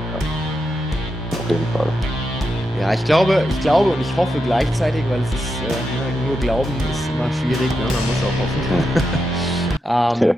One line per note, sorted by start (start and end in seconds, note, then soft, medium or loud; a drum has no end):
0.00 0.17 A#1 loud
0.00 0.20 A#2 loud
0.20 0.89 D#2 medium
0.20 0.90 D#3 loud
0.20 kick loud
0.20 crash medium
0.92 1.98 A#1 medium
0.92 2.00 A#2 loud
0.92 kick loud
1.31 snare loud
1.31 crash medium
2.02 2.38 C2 medium
2.02 2.40 C3 loud
2.02 kick loud
2.41 3.08 A#1 medium
2.41 3.10 A#2 loud
2.41 kick loud
2.41 crash medium
3.11 3.48 D#2 medium
3.11 3.49 D#3 loud
3.50 4.57 C2 loud
3.50 4.59 C3 loud
3.50 kick loud
3.50 crash medium
4.60 5.28 A#1 medium
4.60 5.29 A#2 loud
4.60 kick loud
4.60 crash medium
5.31 5.68 C2 medium
5.31 5.68 C3 loud
5.31 kick loud
5.69 6.38 C2 medium
5.69 6.39 C3 loud
5.69 snare loud
5.69 crash medium
6.41 6.78 A#1 medium
6.41 6.79 A#2 loud
6.41 kick loud
6.63 snare soft
6.79 7.47 D#2 medium
6.79 7.49 D#3 loud
6.79 kick loud
6.79 crash medium
7.51 7.87 C2 medium
7.51 7.89 C3 loud
7.51 snare medium
7.70 floor tom medium
7.90 8.96 C1 loud
7.90 8.98 C2 loud
7.90 kick loud
7.90 crash loud
7.90 crash medium
9.00 9.67 F1 loud
9.00 9.69 F2 loud
9.00 kick loud
9.00 crash medium
9.71 9.77 D#1 medium
9.71 9.77 D#2 loud
9.71 kick loud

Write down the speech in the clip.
Ja. Auf jeden Fall. Ja, ich glaube, ich glaube und ich hoffe gleichzeitig, weil es ist, äh, ne, nur Glauben ist immer schwierig, ne? man muss auch hoffen, hm. ähm, ja.